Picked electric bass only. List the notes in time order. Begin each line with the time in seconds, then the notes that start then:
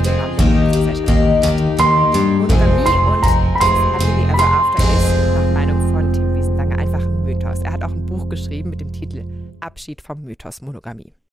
Already playing: F1
0.39 D#2
1.08 D#2
1.43 D#2
1.79 D#2
2.15 G2
2.49 F1
2.86 F1
3.23 F1
3.61 F1
3.99 F1
4.78 F1